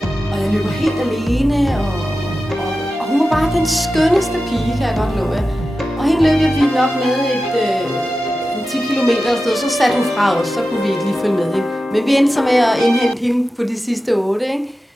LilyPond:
<<
  \new Staff \with { instrumentName = "Violin section" } { \time 4/4 \key f \dorian \tempo 4 = 73 ees''8 ees''4 r8 ees''4 g''8 f''8~ | f''2. r8 g''8 | f''8 aes''8 f''8 f''4 ees''4 d''8~ | d''8 c''4. r4. g''8 | }
  \new Staff \with { instrumentName = "Grand piano" } { \time 4/4 \key f \dorian <g ees' f'>4 <g ees' f'>4 <g ees' f'>4 <g ees' g'>4 | <bes d' f'>4 <bes d' f'>4 <bes d' g'>4 <bes d' f'>4 | <c' f' aes' c''>4 <c' f' aes' c''>8 <c' f' aes' c''>8 <c' f' aes' ees''>4 <c' f' aes' c''>4 | <c' ees' g' c''>4 <c' ees' g' bes'>8 <c' ees' g' ees''>8 <c' ees' g' c''>4 <c' ees' g' bes'>4 | }
  \new Staff \with { instrumentName = "Grand piano" } { \clef bass \time 4/4 \key f \dorian g,4. r2 r8 | <bes, f>4. r2 r8 | c4. r2 r8 | ees4. r2 r8 | }
  \new Staff \with { instrumentName = "Steel-string acoustic guitar" } { \time 4/4 \key f \dorian <g, g'>8 ees'8 bes4 ees'4 <bes ees' g'>4 | <bes, bes'>8 d'8 bes4 d'4 <bes d' bes'>4 | r1 | r1 | }
  \new Staff \with { instrumentName = "Fingered electric bass" } { \clef bass \time 4/4 \key f \dorian g,,4. bes,,8 g,,4. r8 | bes,,4. aes,,8 bes,,4. g,,8 | r1 | r1 | }
  \new DrumStaff \with { instrumentName = "Drums" } \drummode { \time 4/4 <bd tomfh>8. tomfh16 ss8 bd8 <bd tomfh>8. tomfh16 ss4 | <bd tomfh>8. tomfh16 ss8 tomfh8 <bd tomfh>8 bd16 tomfh16 ss4 | r4 r4 r4 r4 | r4 r4 r4 r4 | }
>>